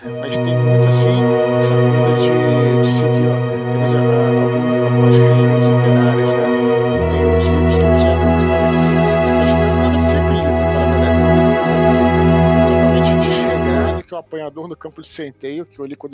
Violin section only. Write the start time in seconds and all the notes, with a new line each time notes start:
0.05 A#4 D#5
3.62 A#4 D#5
7.06 E5
7.91 G#4
10.49 G#4 E5